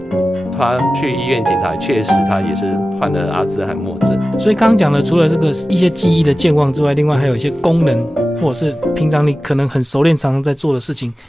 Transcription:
felt piano
Already playing: F2 C3 F3 C4 F4 A4 C5
0.11 F#2 C#5
0.45 A#3
0.79 C#3 A#5
1.12 F#3
1.45 A#4 G#5
1.77 A#3
2.08 G2 G5
2.42 A#3
2.72 G3
3.04 D3
3.37 G4
3.68 A#3
4.01 C2 E5
4.33 C4
4.65 G2 C5
4.98 C3
5.30 G4 A#4
5.69 C4
6.03 F2 A4
6.39 C4
6.76 F3
7.13 C3
7.48 F4
7.80 C4 D#4 C#5
8.16 A#2 F4 D5
8.83 F3 A#3 C4 F4 C5

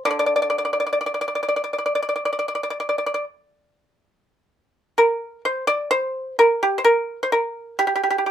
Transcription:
pipa
0.05 D3 D5
0.11 D5
0.19 D5
0.26 D5
0.36 D5
0.42 D5
0.50 D5
0.58 D5
0.65 D5
0.73 D5
0.80 D5
0.87 D5
0.93 D5
1.01 D5
1.06 D5
1.14 D5
1.21 D5
1.28 D5
1.35 D5
1.43 D5
1.49 D5
1.56 D5
1.64 D5
1.73 D5
1.78 D5
1.86 D5
1.95 D5
2.02 D5
2.09 D5
2.16 D5
2.25 D5
2.33 D5
2.39 D5
2.48 D5
2.55 D5
2.63 D5
2.70 D5
2.80 D5
2.89 D5
2.98 D5
3.06 D5
3.14 D5
4.98 A#4
5.45 C5
5.67 D5
5.91 C5
6.39 A#4
6.63 G4
6.78 C5
6.84 A#4
7.23 C5
7.32 A#4
7.79 G4
7.87 G4
7.96 G4
8.03 G4
8.10 G4
8.18 G4
8.26 G4

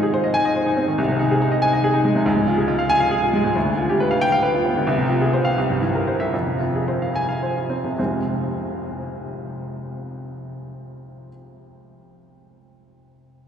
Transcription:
grand piano
Already playing: G#2 D#3 D#4
0.03 G#4
0.14 C5
0.24 D#5
0.34 G#5
0.45 D#5
0.56 C5
0.66 D#4
0.77 C4
0.88 D#3
0.98 C2
1.08 C3
1.19 D#4
1.31 G#4
1.42 D#4
1.52 D#5
1.62 G#5
1.73 D#5
1.84 G#4
1.94 D#4
2.05 G#3
2.15 C3
2.26 C#2
2.37 G#2
2.48 F4
2.57 G#4
2.68 F4
2.79 F5
2.90 G#5
3.00 F5
3.11 G#4
3.22 F4
3.33 G#3
3.44 G#2
3.55 D2
3.66 D3
3.78 F4
3.90 G4
4.00 B4
4.11 F5
4.21 G5
4.32 F5
4.43 B4
4.54 F4
4.65 B3
4.76 D3
4.87 C2
4.98 C3
5.09 F4
5.21 G#4
5.33 C5
5.45 F5
5.58 C2
5.70 G2
5.81 E4
5.95 A#4
6.08 C5
6.20 E5
6.33 F2
6.46 C3
6.60 F4
6.75 G#4
6.88 C5
7.02 F5
7.15 G#5
7.29 F5
7.43 C5
7.56 F4
7.70 C4
7.84 C3
7.98 F1 C2 F3 G#3 C4 F4

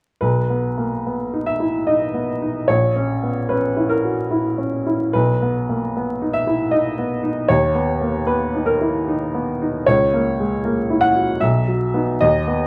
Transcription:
upright piano
0.21 B1 B4
0.50 B3
0.78 A#3
1.07 B3
1.33 D#4
1.46 E5
1.60 E4
1.87 D#4 D#5
2.14 B3
2.42 D#4
2.68 A#1 C#5
2.96 C#4
3.23 B3
3.49 C#4 B4
3.77 E4
3.89 A#4
4.04 F#4
4.31 E4
4.58 C#4
4.87 E4
5.13 B1 B4
5.42 B3
5.69 A#3
5.96 B3
6.22 D#4
6.33 E5
6.47 E4
6.71 D#4 D#5
6.98 B3
7.23 D#4
7.48 D#2 C#5
7.75 B3
8.01 A#3
8.27 B3 B4
8.54 D#4
8.66 A#4
8.81 E4
9.08 D#4
9.34 B3
9.61 D#4
9.86 C#2 C#5
10.14 A#3
10.40 G#3
10.65 A#3
10.90 E4
11.01 F#5
11.16 F#4
11.40 B1 E5
11.68 F#3
11.94 B3 D#4
12.21 D#2 D#5
12.47 B3

